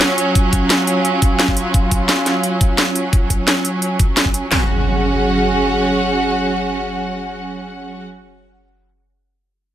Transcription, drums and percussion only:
0.01 snare loud
0.01 closed hi-hat medium
0.18 closed hi-hat medium
0.35 kick loud
0.35 closed hi-hat medium
0.53 kick medium
0.53 closed hi-hat medium
0.70 snare loud
0.70 closed hi-hat medium
0.87 closed hi-hat medium
1.05 closed hi-hat medium
1.22 kick loud
1.22 closed hi-hat medium
1.39 snare loud
1.39 closed hi-hat medium
1.48 kick medium
1.57 closed hi-hat medium
1.74 kick loud
1.74 closed hi-hat medium
1.91 kick medium
1.91 closed hi-hat medium
2.09 snare loud
2.09 closed hi-hat medium
2.26 snare soft
2.26 closed hi-hat medium
2.43 closed hi-hat medium
2.61 kick loud
2.61 closed hi-hat medium
2.78 snare loud
2.78 closed hi-hat medium
2.96 closed hi-hat loud
3.13 kick loud
3.13 closed hi-hat medium
3.30 kick medium
3.30 closed hi-hat loud
3.47 snare loud
3.47 closed hi-hat medium
3.65 closed hi-hat medium
3.82 closed hi-hat medium
3.99 kick loud
3.99 closed hi-hat medium
4.17 snare loud
4.17 closed hi-hat medium
4.26 kick medium
4.34 closed hi-hat medium
4.52 snare loud
4.52 clap medium

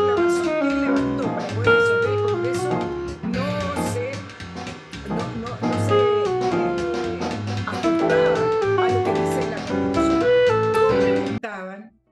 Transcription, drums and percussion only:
0.17 ride medium
0.33 snare soft
0.43 hi-hat pedal soft
0.43 ride medium
0.70 ride medium
0.96 hi-hat pedal medium
0.96 ride medium
1.22 ride medium
1.38 snare soft
1.49 hi-hat pedal medium
1.49 ride medium
1.64 kick medium
1.64 ride medium
2.02 hi-hat pedal soft
2.02 ride medium
2.18 ride soft
2.28 ride medium
2.44 ride soft
2.54 hi-hat pedal medium
2.54 ride medium
2.71 ride soft
2.81 ride soft
3.07 hi-hat pedal medium
3.23 high tom medium
3.33 kick medium
3.33 crash medium
3.50 ride soft
3.60 hi-hat pedal soft
3.60 ride medium
3.76 ride soft
3.86 ride soft
4.13 hi-hat pedal medium
4.13 ride medium
4.29 ride soft
4.40 ride medium
4.55 snare soft
4.67 hi-hat pedal medium
4.67 ride medium
4.93 ride medium
5.19 hi-hat pedal medium
5.19 ride medium
5.35 kick medium
5.46 ride medium
5.62 snare soft
5.72 hi-hat pedal soft
5.72 ride medium
5.89 ride soft
5.99 ride medium
6.25 hi-hat pedal medium
6.25 ride medium
6.41 snare medium
6.41 ride soft
6.51 ride medium
6.78 hi-hat pedal medium
6.78 ride medium
6.93 snare soft
6.93 ride soft
7.04 ride soft
7.20 snare soft
7.31 hi-hat pedal soft
7.31 ride medium
7.47 snare soft
7.47 ride soft
7.57 ride medium
7.72 snare soft
7.83 hi-hat pedal medium
7.83 ride medium
7.99 ride medium
8.09 ride medium
8.26 ride soft
8.35 hi-hat pedal medium
8.35 ride medium
8.52 ride soft
8.62 ride medium
8.89 hi-hat pedal medium
8.89 ride medium
9.05 ride soft
9.15 ride medium
9.31 ride medium
9.41 hi-hat pedal soft
9.41 ride medium
9.57 snare soft
9.57 ride soft
9.67 ride medium
9.83 kick medium
9.94 hi-hat pedal medium
9.94 ride medium
10.10 snare soft
10.10 ride medium
10.20 ride medium
10.46 hi-hat pedal medium
10.46 ride medium
10.63 ride soft
10.73 ride medium
10.89 kick medium
10.89 crash medium
11.00 hi-hat pedal medium
11.16 ride medium
11.26 ride medium

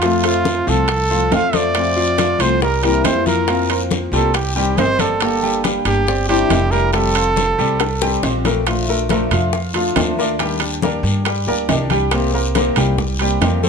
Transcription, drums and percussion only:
0.02 high bongo medium
0.02 high conga soft
0.02 high timbale medium
0.02 long guiro medium
0.23 high conga soft
0.23 high timbale medium
0.45 high bongo medium
0.45 high conga medium
0.45 low timbale medium
0.45 short guiro medium
0.67 high bongo soft
0.67 high conga soft
0.67 short guiro medium
0.88 high bongo medium
0.88 high conga soft
0.88 high timbale medium
0.88 long guiro medium
1.10 high bongo soft
1.10 high conga soft
1.32 high bongo soft
1.32 low bongo medium
1.32 high conga medium
1.32 high timbale medium
1.32 low timbale medium
1.32 short guiro medium
1.53 high bongo soft
1.53 high conga medium
1.53 high timbale medium
1.53 short guiro medium
1.75 high bongo medium
1.75 high conga soft
1.75 high timbale medium
1.75 long guiro medium
1.98 high conga soft
2.18 high bongo medium
2.18 high conga medium
2.18 high timbale medium
2.18 low timbale medium
2.18 short guiro medium
2.40 high bongo soft
2.40 high conga soft
2.40 high timbale medium
2.40 short guiro medium
2.61 high bongo medium
2.61 high conga soft
2.61 long guiro medium
2.83 high bongo soft
2.83 high conga soft
2.83 high timbale medium
3.04 high bongo soft
3.04 low bongo medium
3.04 high conga medium
3.04 high timbale medium
3.04 low timbale medium
3.04 short guiro medium
3.26 high bongo soft
3.26 high conga medium
3.26 short guiro medium
3.48 high bongo medium
3.48 high conga soft
3.48 high timbale medium
3.48 long guiro medium
3.70 high conga soft
3.70 high timbale medium
3.91 high bongo medium
3.91 high conga medium
3.91 low timbale medium
3.91 short guiro medium
4.13 high bongo soft
4.13 high conga soft
4.13 short guiro medium
4.34 high bongo medium
4.34 high conga soft
4.34 high timbale medium
4.34 long guiro medium
4.56 high bongo soft
4.56 high conga soft
4.77 high bongo soft
4.77 low bongo medium
4.77 high conga medium
4.77 high timbale medium
4.77 low timbale medium
4.77 short guiro medium
4.99 high bongo soft
4.99 high conga medium
4.99 high timbale medium
4.99 short guiro medium
5.20 high bongo medium
5.20 high conga soft
5.20 high timbale medium
5.20 long guiro medium
5.43 high conga soft
5.64 high bongo medium
5.64 high conga medium
5.64 high timbale medium
5.64 low timbale medium
5.64 short guiro medium
5.85 high bongo soft
5.85 high conga soft
5.85 high timbale medium
5.85 short guiro medium
6.07 high bongo medium
6.07 high conga soft
6.07 long guiro medium
6.29 high bongo soft
6.29 high conga soft
6.29 high timbale medium
6.50 high bongo soft
6.50 low bongo medium
6.50 high conga medium
6.50 high timbale medium
6.50 low timbale medium
6.50 short guiro medium
6.71 high bongo soft
6.71 short guiro medium
6.93 high bongo medium
6.93 high conga soft
6.93 high timbale medium
6.93 long guiro medium
7.15 high conga soft
7.15 high timbale medium
7.36 high bongo medium
7.36 high conga medium
7.36 low timbale medium
7.36 short guiro medium
7.59 high bongo soft
7.59 high conga soft
7.59 short guiro medium
7.80 high bongo medium
7.80 high conga soft
7.80 high timbale medium
7.80 long guiro medium
8.02 high bongo medium
8.02 high conga soft
8.23 low bongo medium
8.23 high conga medium
8.23 high timbale medium
8.23 low timbale medium
8.23 short guiro medium
8.45 low bongo medium
8.45 high conga medium
8.45 high timbale medium
8.45 short guiro medium
8.67 high bongo medium
8.67 high conga soft
8.67 high timbale medium
8.67 long guiro medium
8.88 high conga soft
9.09 high bongo medium
9.09 high conga loud
9.09 high timbale medium
9.09 low timbale medium
9.09 short guiro medium
9.31 high bongo soft
9.31 high conga soft
9.31 low conga medium
9.31 high timbale medium
9.31 short guiro medium
9.53 high bongo medium
9.53 high conga soft
9.53 long guiro medium
9.74 high bongo soft
9.74 high conga soft
9.74 high timbale medium
9.96 high bongo soft
9.96 low bongo medium
9.96 high conga medium
9.96 high timbale loud
9.96 low timbale medium
9.96 short guiro medium
10.19 high bongo soft
10.19 short guiro medium
10.39 high bongo medium
10.39 high conga soft
10.39 high timbale medium
10.39 long guiro medium
10.60 high conga soft
10.60 high timbale medium
10.82 high bongo medium
10.82 high conga medium
10.82 low timbale medium
10.82 short guiro medium
11.05 high bongo soft
11.05 high conga soft
11.05 short guiro medium
11.25 high bongo medium
11.25 high conga soft
11.25 high timbale medium
11.25 long guiro medium
11.48 high bongo soft
11.48 high conga soft
11.69 high bongo soft
11.69 low bongo medium
11.69 high conga medium
11.69 high timbale medium
11.69 low timbale medium
11.69 short guiro medium
11.90 high bongo soft
11.90 high conga medium
11.90 high timbale medium
11.90 short guiro medium
12.11 high bongo medium
12.11 high conga soft
12.11 high timbale medium
12.11 long guiro medium
12.34 high conga soft
12.55 high bongo medium
12.55 high conga medium
12.55 high timbale medium
12.55 low timbale medium
12.55 short guiro medium
12.76 high bongo soft
12.76 high conga soft
12.76 low conga medium
12.76 high timbale medium
12.76 short guiro medium
12.98 high bongo medium
12.98 high conga soft
12.98 low conga medium
12.98 long guiro medium
13.19 high bongo soft
13.19 high conga soft
13.19 high timbale medium
13.42 high bongo soft
13.42 low bongo medium
13.42 high conga medium
13.42 high timbale medium
13.42 low timbale medium
13.42 short guiro medium
13.63 high bongo soft
13.63 high conga medium
13.63 short guiro medium

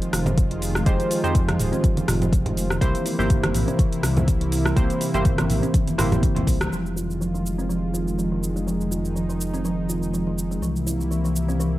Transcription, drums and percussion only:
0.02 closed hi-hat soft
0.02 shaker soft
0.13 cross-stick medium
0.13 open hi-hat medium
0.13 high conga medium
0.13 shaker medium
0.26 closed hi-hat soft
0.26 high conga loud
0.26 low conga loud
0.26 shaker soft
0.38 kick loud
0.38 closed hi-hat medium
0.38 shaker medium
0.51 closed hi-hat soft
0.62 open hi-hat medium
0.62 shaker loud
0.75 cross-stick medium
0.75 shaker soft
0.86 kick loud
0.86 closed hi-hat medium
0.86 shaker medium
1.00 closed hi-hat soft
1.00 shaker soft
1.11 open hi-hat medium
1.11 shaker medium
1.24 closed hi-hat soft
1.24 high conga medium
1.24 shaker soft
1.35 kick loud
1.35 closed hi-hat medium
1.35 shaker medium
1.49 cross-stick medium
1.49 closed hi-hat soft
1.49 high conga loud
1.59 mid tom medium
1.59 open hi-hat medium
1.59 shaker medium
1.73 closed hi-hat soft
1.73 shaker soft
1.84 kick loud
1.84 closed hi-hat medium
1.84 high conga medium
1.84 shaker medium
1.97 closed hi-hat soft
1.97 high conga loud
1.97 shaker soft
2.08 cross-stick medium
2.08 mid tom medium
2.08 open hi-hat medium
2.08 shaker medium
2.22 closed hi-hat soft
2.22 low conga loud
2.22 shaker soft
2.33 kick loud
2.33 closed hi-hat medium
2.33 shaker soft
2.46 closed hi-hat soft
2.46 low conga loud
2.57 open hi-hat medium
2.57 shaker medium
2.70 cross-stick medium
2.70 high conga medium
2.70 shaker soft
2.81 kick loud
2.81 closed hi-hat medium
2.81 shaker soft
2.95 closed hi-hat soft
2.95 shaker soft
3.06 open hi-hat medium
3.06 shaker medium
3.19 high conga medium
3.19 shaker soft
3.30 kick loud
3.30 closed hi-hat medium
3.30 shaker soft
3.44 cross-stick medium
3.44 closed hi-hat soft
3.44 high conga loud
3.54 mid tom medium
3.54 open hi-hat medium
3.54 shaker medium
3.68 closed hi-hat soft
3.68 shaker soft
3.79 kick loud
3.79 closed hi-hat medium
3.79 shaker medium
3.92 closed hi-hat soft
3.92 shaker soft
4.03 cross-stick medium
4.03 open hi-hat loud
4.03 high conga medium
4.03 shaker medium
4.17 closed hi-hat soft
4.17 high conga medium
4.17 low conga loud
4.17 shaker soft
4.28 kick loud
4.28 closed hi-hat medium
4.28 shaker medium
4.41 closed hi-hat soft
4.52 open hi-hat medium
4.52 shaker medium
4.66 cross-stick medium
4.66 shaker soft
4.77 kick loud
4.77 closed hi-hat medium
4.77 shaker medium
4.90 closed hi-hat soft
4.90 shaker soft
5.01 open hi-hat medium
5.01 shaker medium
5.14 closed hi-hat soft
5.14 high conga medium
5.14 shaker soft
5.25 kick loud
5.25 closed hi-hat medium
5.25 shaker medium
5.38 cross-stick medium
5.38 closed hi-hat soft
5.38 high conga loud
5.38 low conga medium
5.38 shaker soft
5.50 mid tom medium
5.50 open hi-hat medium
5.50 shaker medium
5.63 closed hi-hat soft
5.63 shaker soft
5.74 kick loud
5.74 closed hi-hat medium
5.74 high conga medium
5.74 shaker medium
5.87 closed hi-hat soft
5.87 high conga medium
5.87 shaker soft
5.99 cross-stick medium
5.99 mid tom medium
5.99 open hi-hat medium
5.99 shaker medium
6.12 closed hi-hat soft
6.12 low conga loud
6.12 shaker soft
6.23 kick loud
6.23 closed hi-hat medium
6.23 shaker medium
6.36 closed hi-hat soft
6.36 mid tom medium
6.36 low conga loud
6.47 kick medium
6.47 open hi-hat medium
6.47 shaker medium
6.60 cross-stick medium
6.60 closed hi-hat soft
6.60 high conga medium
6.60 shaker soft
6.73 shaker soft
6.86 shaker soft
6.97 shaker medium
7.11 shaker soft
7.22 shaker soft
7.35 shaker soft
7.46 shaker medium
7.59 shaker soft
7.70 shaker soft
7.95 shaker medium
8.08 shaker soft
8.19 shaker medium
8.43 shaker medium
8.57 shaker soft
8.68 shaker medium
8.81 shaker soft
8.92 shaker medium
9.05 shaker soft
9.16 shaker soft
9.30 shaker soft
9.41 shaker medium
9.54 shaker soft
9.65 shaker medium
9.89 shaker medium
10.03 shaker soft
10.14 shaker medium
10.38 shaker medium
10.52 shaker soft
10.63 shaker medium
10.76 shaker soft
10.87 shaker medium
11.01 shaker soft
11.12 shaker medium
11.25 shaker soft
11.36 shaker medium
11.49 shaker soft
11.60 shaker medium

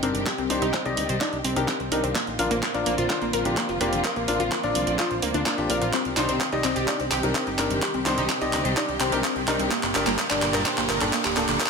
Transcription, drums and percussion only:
0.03 open hi-hat loud
0.15 closed hi-hat soft
0.26 kick loud
0.26 clap medium
0.26 closed hi-hat medium
0.38 closed hi-hat soft
0.50 open hi-hat loud
0.62 closed hi-hat soft
0.74 kick loud
0.74 clap medium
0.74 closed hi-hat medium
0.86 closed hi-hat soft
0.97 open hi-hat loud
1.09 closed hi-hat medium
1.21 kick loud
1.21 clap medium
1.21 closed hi-hat soft
1.33 closed hi-hat soft
1.45 open hi-hat loud
1.56 closed hi-hat medium
1.68 kick loud
1.68 clap medium
1.68 closed hi-hat medium
1.80 closed hi-hat soft
1.92 open hi-hat loud
2.04 closed hi-hat medium
2.15 kick loud
2.15 clap medium
2.15 closed hi-hat medium
2.27 closed hi-hat soft
2.39 open hi-hat loud
2.51 closed hi-hat soft
2.63 kick loud
2.63 clap medium
2.63 closed hi-hat soft
2.74 closed hi-hat soft
2.86 open hi-hat loud
2.98 closed hi-hat soft
3.10 kick loud
3.10 clap medium
3.10 closed hi-hat soft
3.22 closed hi-hat soft
3.33 open hi-hat loud
3.45 closed hi-hat medium
3.57 kick loud
3.57 clap medium
3.57 closed hi-hat soft
3.69 closed hi-hat soft
3.81 open hi-hat loud
3.93 closed hi-hat soft
4.04 kick loud
4.04 clap medium
4.04 closed hi-hat soft
4.16 closed hi-hat soft
4.28 open hi-hat loud
4.40 closed hi-hat soft
4.52 kick loud
4.52 clap medium
4.52 closed hi-hat medium
4.63 closed hi-hat soft
4.75 open hi-hat loud
4.87 closed hi-hat soft
4.99 kick loud
4.99 clap medium
4.99 closed hi-hat soft
5.11 closed hi-hat soft
5.22 open hi-hat loud
5.34 closed hi-hat soft
5.46 kick loud
5.46 clap medium
5.46 closed hi-hat soft
5.58 closed hi-hat soft
5.70 open hi-hat loud
5.82 closed hi-hat soft
5.93 kick loud
5.93 clap medium
5.93 closed hi-hat medium
6.05 closed hi-hat soft
6.17 clap medium
6.17 open hi-hat loud
6.29 closed hi-hat soft
6.41 kick loud
6.41 clap medium
6.41 closed hi-hat soft
6.52 closed hi-hat soft
6.64 clap medium
6.64 open hi-hat loud
6.76 closed hi-hat medium
6.88 kick loud
6.88 clap medium
6.88 closed hi-hat soft
7.00 closed hi-hat soft
7.11 clap medium
7.11 open hi-hat loud
7.23 closed hi-hat soft
7.35 kick loud
7.35 clap medium
7.35 closed hi-hat soft
7.47 closed hi-hat soft
7.59 clap medium
7.59 open hi-hat loud
7.71 closed hi-hat soft
7.82 kick loud
7.82 clap medium
7.82 closed hi-hat medium
7.94 closed hi-hat soft
8.06 clap medium
8.06 open hi-hat loud
8.18 closed hi-hat medium
8.29 kick loud
8.29 clap medium
8.29 closed hi-hat medium
8.41 closed hi-hat soft
8.53 clap medium
8.53 open hi-hat loud
8.65 closed hi-hat soft
8.77 kick loud
8.77 clap medium
8.77 closed hi-hat soft
8.89 closed hi-hat soft
9.00 clap medium
9.00 open hi-hat loud
9.12 closed hi-hat medium
9.24 kick loud
9.24 clap medium
9.24 closed hi-hat medium
9.36 closed hi-hat soft
9.48 clap medium
9.48 open hi-hat loud
9.60 closed hi-hat medium
9.71 kick loud
9.71 clap medium
9.71 closed hi-hat medium
9.83 clap medium
9.83 closed hi-hat soft
9.95 clap medium
9.95 open hi-hat loud
10.07 clap medium
10.07 closed hi-hat medium
10.18 kick loud
10.18 clap medium
10.18 closed hi-hat medium
10.30 clap medium
10.30 closed hi-hat soft
10.42 clap medium
10.42 open hi-hat loud
10.54 clap medium
10.54 closed hi-hat medium
10.66 kick loud
10.66 clap medium
10.66 closed hi-hat medium
10.78 clap medium
10.78 closed hi-hat soft
10.89 clap loud
10.89 open hi-hat loud
11.01 clap medium
11.01 closed hi-hat medium
11.13 kick loud
11.13 clap loud
11.13 closed hi-hat medium
11.25 clap medium
11.25 closed hi-hat soft
11.37 clap medium
11.37 open hi-hat loud
11.49 clap medium
11.49 closed hi-hat medium
11.60 kick loud
11.60 clap loud
11.60 closed hi-hat medium

